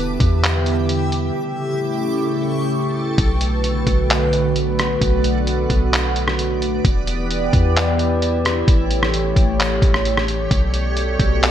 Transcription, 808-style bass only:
0.00 0.18 E1 loud
0.20 1.31 E2 loud
3.18 3.84 B1 loud
3.87 4.97 B1 loud
5.01 5.67 B1 loud
5.70 6.80 B1 medium
6.85 7.51 E1 loud
7.53 8.64 E2 loud
8.68 9.34 A1 loud
9.36 9.80 A1 loud
9.82 10.48 A1 loud
10.51 11.17 B1 loud
11.20 11.50 B1 loud

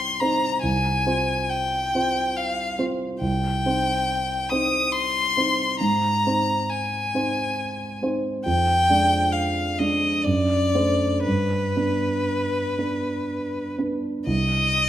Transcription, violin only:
0.00 0.21 C6 medium
0.20 0.61 A#5 medium
0.62 1.51 G#5 medium
1.50 2.38 G5 medium
2.37 2.79 F5 medium
3.20 4.51 G5 medium
4.50 4.94 D#6 medium
4.92 5.79 C6 medium
5.80 6.70 A#5 medium
6.69 8.01 G#5 medium
8.45 9.34 G5 medium
9.32 9.80 F5 medium
9.79 10.26 D#5 medium
10.25 11.24 D5 medium
11.24 13.74 B4 medium
14.26 14.89 D#5 medium

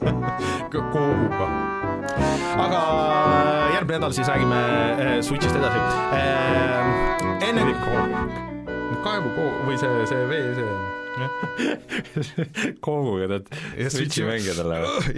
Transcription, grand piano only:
0.01 0.17 B1 medium
0.01 0.17 B2 medium
0.01 0.16 D3 medium
0.01 0.17 A3 medium
0.01 0.17 B3 medium
0.01 0.17 F#4 medium
0.38 0.53 F#1 medium
0.38 0.53 F#2 medium
0.38 0.53 D3 soft
0.38 0.54 A3 soft
0.38 0.54 B3 soft
0.38 0.54 F#4 medium
0.74 0.90 B1 medium
0.74 0.90 B2 medium
0.74 0.90 D3 medium
0.74 0.89 A3 soft
0.74 0.90 B3 soft
0.74 0.90 F#4 medium
1.10 1.25 G1 medium
1.10 1.25 G2 medium
1.10 1.25 D3 medium
1.10 1.25 G3 medium
1.10 1.25 B3 medium
1.10 1.26 E4 medium
1.47 1.61 D2 medium
1.47 1.62 D3 medium
1.47 1.61 G3 soft
1.47 1.62 B3 soft
1.47 1.62 E4 medium
1.82 1.97 G1 medium
1.82 1.97 G2 medium
1.82 1.97 D3 medium
1.82 1.97 G3 soft
1.82 1.97 B3 soft
1.82 1.97 E4 medium
2.18 2.32 C#2 loud
2.18 2.33 C#3 loud
2.18 2.32 G#3 medium
2.18 2.32 B3 medium
2.18 2.33 F4 medium
2.54 2.69 G#1 medium
2.54 2.69 G#2 medium
2.54 2.69 C#3 medium
2.54 2.69 G#3 soft
2.54 2.69 B3 soft
2.54 2.69 F4 medium
2.89 3.04 C#2 medium
2.89 3.04 C#3 medium
2.89 3.04 G#3 soft
2.89 3.04 B3 soft
2.89 3.04 F4 medium
3.25 3.40 F#2 medium
3.25 3.40 C#3 medium
3.25 3.40 F#3 medium
3.25 3.40 A#3 medium
3.25 3.40 F#4 medium
3.60 3.76 C#2 medium
3.60 3.76 C#3 medium
3.60 3.76 F#3 soft
3.60 3.76 A#3 soft
3.60 3.76 F#4 medium
3.97 4.12 F#2 medium
3.97 4.12 C#3 soft
3.97 4.12 F#3 medium
3.97 4.13 A#3 soft
3.97 4.13 F#4 medium
4.34 4.49 B1 medium
4.34 4.49 B2 medium
4.34 4.49 D3 medium
4.34 4.49 A3 medium
4.34 4.49 B3 medium
4.34 4.49 F#4 medium
4.70 4.85 F#1 medium
4.70 4.85 F#2 medium
4.70 4.85 D3 soft
4.70 4.85 A3 soft
4.70 4.85 B3 soft
4.70 4.85 F#4 medium
5.06 5.21 B1 medium
5.06 5.21 B2 medium
5.06 5.21 D3 soft
5.06 5.21 A3 soft
5.06 5.21 B3 soft
5.06 5.21 F#4 medium
5.41 5.57 E2 loud
5.41 5.57 E3 medium
5.41 5.56 G3 medium
5.41 5.57 B3 medium
5.41 5.57 F#4 medium
5.77 5.92 B1 medium
5.77 5.92 B2 medium
5.77 5.92 E3 soft
5.77 5.92 G3 soft
5.77 5.92 B3 soft
5.77 5.92 F#4 medium
6.13 6.28 E2 medium
6.13 6.28 E3 medium
6.13 6.28 G3 soft
6.13 6.28 B3 soft
6.13 6.28 F#4 medium
6.48 6.64 F#2 medium
6.48 6.63 E3 medium
6.48 6.63 F#3 medium
6.48 6.64 A#3 medium
6.48 6.64 C#4 medium
6.48 6.64 F#4 medium
6.85 7.00 C#2 medium
6.85 7.00 C#3 medium
6.85 7.00 E3 medium
6.85 7.00 A#3 soft
6.85 7.00 C#4 soft
6.85 7.00 F#4 medium
7.19 7.36 F#2 medium
7.19 7.35 E3 medium
7.19 7.35 F#3 medium
7.19 7.35 A#3 soft
7.19 7.36 C#4 soft
7.19 7.36 F#4 medium
7.55 7.68 F#3 loud
7.55 7.67 A3 loud
7.55 7.67 B3 loud
7.92 8.04 F#3 loud
7.92 8.04 A3 loud
7.92 8.04 B3 loud
8.10 8.22 F#3 loud
8.10 8.22 A3 medium
8.10 8.22 B3 medium
8.66 12.28 B1 medium
8.66 12.29 B3 soft
8.66 12.29 D4 medium
8.66 12.29 A4 medium

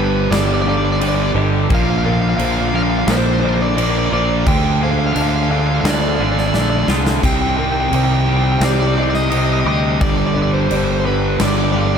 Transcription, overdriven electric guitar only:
0.00 0.33 B4 medium
0.31 0.38 D5 medium
0.39 0.46 D5 medium
0.46 0.53 D5 medium
0.54 0.61 D5 medium
0.62 0.68 D5 medium
0.69 0.77 D5 medium
0.77 0.84 D5 medium
0.85 0.92 D5 medium
0.92 1.00 D5 medium
1.01 1.08 D5 medium
1.08 1.15 D5 medium
1.15 1.23 D5 medium
1.23 1.31 D5 medium
1.75 1.82 F5 medium
1.83 1.90 F5 medium
1.90 1.97 F5 medium
1.98 2.05 F5 medium
2.05 2.13 F5 medium
2.13 2.21 F5 medium
2.22 2.29 F5 medium
2.29 2.36 F5 medium
2.37 2.44 F5 medium
2.45 2.52 F5 medium
2.52 2.60 F5 medium
2.62 2.68 F5 medium
2.69 2.75 F5 medium
2.75 2.83 F5 medium
2.83 2.90 F5 medium
2.90 2.98 F5 medium
2.99 3.06 F5 medium
3.07 3.17 C5 medium
3.07 3.15 F5 medium
3.17 3.24 C5 medium
3.26 3.33 C5 medium
3.34 3.40 C5 medium
3.40 3.48 C5 medium
3.49 3.55 C5 medium
3.55 3.62 C5 medium
3.62 3.68 D5 medium
3.68 3.76 D5 medium
3.77 3.83 D5 medium
3.83 3.90 D5 medium
3.91 3.98 D5 medium
3.98 4.05 D5 medium
4.06 4.13 D5 medium
4.14 4.48 D5 loud
4.48 4.83 G5 loud
4.84 4.91 F5 loud
4.91 4.99 F5 medium
4.99 5.06 F5 medium
5.07 5.12 F5 medium
5.13 5.20 F5 medium
5.22 5.29 F5 medium
5.29 5.35 F5 medium
5.36 5.43 F5 medium
5.43 5.51 F5 medium
5.51 5.59 F5 medium
5.59 5.66 F5 medium
5.67 5.74 F5 medium
5.75 5.80 F5 medium
5.81 5.88 F5 medium
5.86 5.94 D5 medium
5.94 6.01 D5 medium
6.01 6.09 D5 medium
6.09 6.16 D5 medium
6.16 6.23 D5 medium
6.24 6.31 D5 medium
6.32 6.39 D5 medium
6.40 6.47 D5 medium
6.47 6.54 D5 medium
6.55 6.61 D5 medium
6.61 6.69 D5 medium
6.70 6.78 D5 medium
6.79 6.86 D5 medium
7.25 7.33 G5 loud
7.33 7.41 G5 medium
7.41 7.49 G5 medium
7.49 7.56 G5 medium
7.57 7.64 G5 loud
7.65 7.71 G5 medium
7.72 7.80 G5 loud
7.80 7.88 G5 medium
7.88 7.94 G5 loud
7.95 8.03 G5 medium
8.04 8.12 G5 loud
8.14 8.19 G5 medium
8.20 8.26 G5 loud
8.27 8.34 G5 medium
8.37 8.43 G5 loud
8.44 8.51 G5 medium
8.52 8.58 G5 medium
8.59 8.64 G5 medium
8.65 8.72 D5 medium
8.72 8.80 D5 medium
8.80 8.87 D5 medium
8.87 8.95 D5 medium
8.95 9.02 D5 medium
9.03 9.10 D5 medium
9.10 9.15 D5 medium
9.15 9.22 D#5 loud
9.23 9.30 D#5 medium
9.30 9.37 D#5 medium
9.38 9.45 D#5 medium
9.45 9.52 D#5 medium
9.52 9.60 D#5 medium
9.60 9.67 D#5 medium
9.68 10.01 D#5 medium
10.01 10.09 D5 loud
10.10 10.17 D5 medium
10.17 10.25 D5 medium
10.26 10.34 D5 medium
10.34 10.42 D5 medium
10.42 10.50 D5 medium
10.54 10.61 C5 medium
10.61 10.69 C5 medium
10.69 10.77 C5 medium
10.77 10.85 C5 medium
10.85 10.92 C5 medium
10.92 10.99 C5 medium
11.00 11.06 C5 medium
11.06 11.39 B4 medium
11.41 11.47 D5 medium
11.48 11.55 D5 medium
11.57 11.64 D5 medium
11.64 11.72 D5 medium
11.72 11.80 D5 medium
11.81 11.87 D5 medium
11.87 11.95 D5 medium

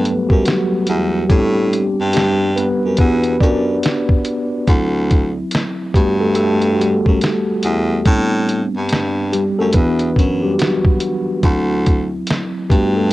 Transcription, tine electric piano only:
0.00 0.46 F#3 medium
0.00 0.31 G3 medium
0.00 1.32 A3 medium
0.00 1.31 B3 medium
0.00 0.29 G4 medium
0.00 1.31 A4 medium
0.00 0.31 B4 medium
0.29 0.38 G3 medium
0.29 0.36 G4 medium
0.45 1.11 F#3 medium
0.45 1.09 F#4 medium
1.29 2.11 G3 medium
1.29 2.57 B3 medium
1.29 2.95 C4 medium
1.29 2.95 D4 medium
1.29 2.10 G4 medium
2.14 2.35 G3 medium
2.14 2.33 G4 medium
2.56 2.77 B3 medium
2.56 2.75 B4 loud
2.99 3.39 B3 medium
2.99 3.42 D4 medium
2.99 4.64 F#4 medium
2.99 4.64 G4 medium
2.99 3.38 B4 loud
3.41 4.22 D4 medium
3.41 4.21 D5 loud
4.68 5.90 F#3 medium
4.68 5.91 C4 soft
4.68 5.91 E4 medium
5.94 6.20 G3 medium
5.94 6.21 A3 medium
5.94 7.18 B3 soft
5.94 6.72 F#4 medium
5.94 6.19 G4 medium
6.20 6.36 A3 medium
6.20 6.35 A4 medium
6.36 6.72 A3 medium
6.36 6.74 A4 loud
6.73 6.79 F#4 medium
6.78 7.60 G3 medium
6.78 7.59 G4 medium
8.05 8.66 G3 medium
8.05 8.66 B3 medium
8.05 8.66 C4 soft
8.05 8.66 D4 medium
9.32 9.58 G3 medium
9.32 9.59 G4 medium
9.59 9.74 A3 medium
9.59 9.74 A4 medium
9.74 11.40 E3 medium
9.74 10.40 B3 medium
9.74 11.40 D4 soft
9.74 10.58 F#4 medium
9.74 10.45 B4 loud
10.43 10.49 G3 medium
10.43 10.47 G4 medium
10.53 10.59 G4 medium
10.59 11.25 F#3 medium
10.59 11.23 F#4 medium
11.44 12.04 F#3 medium
11.44 12.04 C4 soft
11.44 12.04 E4 medium
12.70 12.96 G3 medium
12.70 12.97 A3 medium
12.70 13.13 B3 medium
12.70 13.13 F#4 medium
12.70 12.97 G4 medium
12.97 13.05 A3 medium
12.97 13.04 A4 medium

